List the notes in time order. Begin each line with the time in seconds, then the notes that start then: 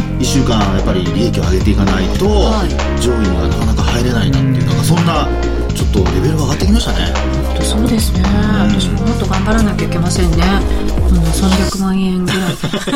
Already playing: F1 G#3 D#4 C5
0.24 A#3, closed hi-hat
0.35 open hi-hat
0.52 closed hi-hat
0.62 clap
0.79 G#1, closed hi-hat
0.88 G#1 G#3, clap
1.06 G#3 C4 D#4 G#4, cross-stick, closed hi-hat
1.16 C4, reverse cymbal
1.33 C4, closed hi-hat
1.43 G#1, kick, open hi-hat
1.60 kick, closed hi-hat
1.88 G#1 G#3 C4 D#4 G#4, clap, closed hi-hat
1.97 G#3 C4 D#4 G#4, cross-stick
2.15 C2, closed hi-hat
2.24 A#1 C#4 A#4, kick, crash
2.42 closed hi-hat
2.52 open hi-hat
2.70 C#2, closed hi-hat
2.79 D#4, clap
2.97 closed hi-hat
3.07 C#4
3.24 A#3 C#4 F4 G#4, cross-stick, closed hi-hat
3.34 A#3
3.51 G#1 A#3 C#4 F4 G#4, closed hi-hat
3.61 kick, cross-stick, open hi-hat
3.79 kick, closed hi-hat
3.89 clap
4.33 G#1, closed hi-hat
4.43 G#4
4.61 closed hi-hat
4.70 A#3, open hi-hat
4.88 A#3, closed hi-hat
4.97 C#4, clap
5.14 A#1 C#4, closed hi-hat
5.24 A#1 F4
5.43 A#3 C#4 F4 G#4, cross-stick, closed hi-hat
5.69 G#1, closed hi-hat
5.79 kick, open hi-hat
5.97 A#3 C#4 F4 G#4, kick, closed hi-hat
6.07 clap
6.24 closed hi-hat
6.51 D#2, cross-stick, closed hi-hat
6.61 G#1 D#4 C5, kick
6.79 closed hi-hat
6.89 open hi-hat
7.06 C2, closed hi-hat
7.15 D#4, clap
7.33 closed hi-hat
7.42 C4
7.61 G#3 C4 D#4 G#4, cross-stick, closed hi-hat
7.69 A#3
7.87 F1 G#3 C4 D#4 G#4, closed hi-hat
7.98 kick, cross-stick, open hi-hat
8.15 kick, closed hi-hat
8.25 clap
8.43 closed hi-hat
8.52 C4
8.69 F1, closed hi-hat
8.80 F4
8.97 A#3, closed hi-hat
9.07 open hi-hat
9.24 closed hi-hat
9.34 clap
9.51 G#1, closed hi-hat
9.61 G#1 G#3
9.78 G#3 C4 D#4 G#4, cross-stick, closed hi-hat
9.88 C4
10.05 C4, closed hi-hat
10.16 F1, kick, open hi-hat
10.33 kick, closed hi-hat
10.43 G#1, clap
10.60 G#3 C4 D#4 G#4, kick, closed hi-hat
10.71 G#3 C4 D#4 G#4, cross-stick
10.88 closed hi-hat
10.97 A#1 G#3 C#4 A#4, kick
11.16 closed hi-hat
11.25 open hi-hat
11.42 C#2, closed hi-hat
11.52 D#4, clap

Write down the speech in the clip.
1週間やっぱり利益を上げていかないと、はい上位にはなかなか入れないなっていう、なんかそんな、ちょっとレベルが上がってきましたね。本当そうですね。私ももっと頑張らなきゃいけませんね。こんな300万円ぐらい。